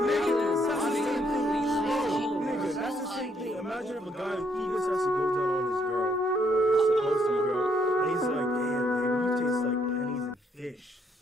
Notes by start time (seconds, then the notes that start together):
Already playing: G#4
0.27 E4
0.82 D4
4.19 F#4
6.36 A4
6.99 G#4
7.54 F#4
8.22 B3
8.32 C#4
8.36 B3